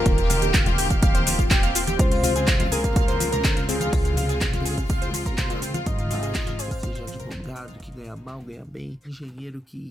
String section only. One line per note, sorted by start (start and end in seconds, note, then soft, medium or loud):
0.00 1.95 D#3 medium
0.00 1.96 A#3 medium
0.00 1.95 G4 medium
0.06 9.68 C4 medium
1.99 5.83 C#3 medium
1.99 9.68 G#3 medium
1.99 7.76 F4 medium
7.80 9.68 D#4 medium